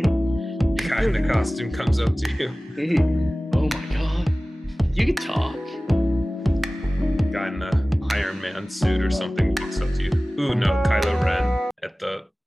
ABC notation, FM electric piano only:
X:1
M:4/4
L:1/16
Q:"Swing 16ths" 1/4=82
K:Bmix
V:1 name="FM electric piano"
B, z12 z3 | z8 z3 [CF] [B,Eb] [DG] [FB] [DG]- | [DG] z12 z3 | z16 |]
V:2 name="FM electric piano"
[F,A,CE]3 [F,A,CE]3 [F,A,CD] [F,A,CF]6- [F,A,CF] z2 | [E,G,B,D]3 [E,G,B,D]6- [E,G,B,D] z6 | [F,A,CE]3 [F,A,CE]3 [F,A,CD] [F,A,CD]6- [F,A,CD] z2 | [F,A,CF]3 [F,A,CE]6- [F,A,CE] z6 |]